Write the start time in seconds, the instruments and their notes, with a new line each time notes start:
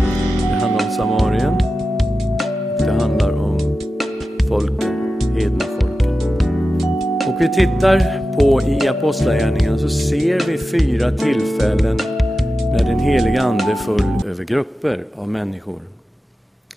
Already playing: reed electric piano G3
0.00 fingered electric bass E1, reed electric piano B3 D4 F#4
0.19 closed hi-hat
0.39 vibraphone F#5, closed hi-hat
0.60 muted fingered electric bass stroke, closed hi-hat
0.79 cross-stick, closed hi-hat
1.01 muted fingered electric bass stroke
1.19 fingered electric bass A1, reed electric piano C#3 G3 B3 F#4, kick, closed hi-hat
1.39 closed hi-hat
1.60 vibraphone E5, kick, closed hi-hat
1.79 muted fingered electric bass stroke, closed hi-hat
2.00 fingered electric bass A1, kick, closed hi-hat
2.20 closed hi-hat
2.39 cross-stick, closed hi-hat
2.44 vibraphone D5
2.79 fingered electric bass D2, reed electric piano A3 C#4 E4 F#4, closed hi-hat
2.86 vibraphone E5
2.95 vibraphone D5
3.00 closed hi-hat
3.04 vibraphone C#5
3.13 vibraphone D5
3.20 fingered electric bass D2, kick, closed hi-hat
3.26 vibraphone A4
3.59 closed hi-hat
3.80 muted fingered electric bass stroke, closed hi-hat
4.00 cross-stick, closed hi-hat
4.20 muted fingered electric bass stroke, cross-stick, closed hi-hat
4.40 fingered electric bass C#2, kick, closed hi-hat
4.60 closed hi-hat
4.79 reed electric piano A3 C#4 E4 F#4, closed hi-hat
5.21 fingered electric bass B1, closed hi-hat
5.40 closed hi-hat
5.60 reed electric piano F#4 D5, cross-stick, closed hi-hat
5.81 kick
6.00 fingered electric bass B1, reed electric piano D4 B4, kick, closed hi-hat
6.20 reed electric piano C#4 A4, closed hi-hat
6.39 fingered electric bass E2, reed electric piano F#3 B3 D4 F#4, kick, closed hi-hat
6.45 reed electric piano G3
6.80 vibraphone F#5, closed hi-hat
7.01 muted fingered electric bass stroke, closed hi-hat
7.21 cross-stick, closed hi-hat
7.41 muted fingered electric bass stroke, cross-stick
7.59 fingered electric bass A1, reed electric piano C#3 G3 B3 F#4, kick, closed hi-hat
7.80 closed hi-hat
8.00 vibraphone E5, kick, closed hi-hat
8.21 muted fingered electric bass stroke
8.40 fingered electric bass A1, kick, closed hi-hat
8.60 closed hi-hat
8.75 vibraphone C#5
8.80 vibraphone D5, cross-stick, closed hi-hat
9.19 fingered electric bass D2, reed electric piano C#3 A3 E4 F#4, closed hi-hat
9.40 closed hi-hat
9.60 fingered electric bass D2, vibraphone A4, kick, closed hi-hat
9.99 closed hi-hat
10.20 muted fingered electric bass stroke, closed hi-hat
10.40 cross-stick, closed hi-hat
10.60 muted fingered electric bass stroke, closed hi-hat
10.79 fingered electric bass C#2, kick, closed hi-hat
11.00 closed hi-hat
11.19 reed electric piano A3 C#4 E4 A4, closed hi-hat
11.39 closed hi-hat
11.60 fingered electric bass B1, closed hi-hat
11.79 kick, closed hi-hat
11.99 cross-stick, closed hi-hat
12.03 vibraphone E5
12.20 kick
12.38 fingered electric bass B1, kick, closed hi-hat
12.59 closed hi-hat
12.77 fingered electric bass E1, reed electric piano F#3 B3 D4 F#4, kick, closed hi-hat
12.84 reed electric piano G3, vibraphone F#5
12.99 closed hi-hat
13.19 closed hi-hat
13.40 muted fingered electric bass stroke, closed hi-hat
13.59 vibraphone A5, cross-stick, closed hi-hat
13.80 muted fingered electric bass stroke
13.98 fingered electric bass A1, reed electric piano F#3 G3 B3 C#4, vibraphone G5, kick, closed hi-hat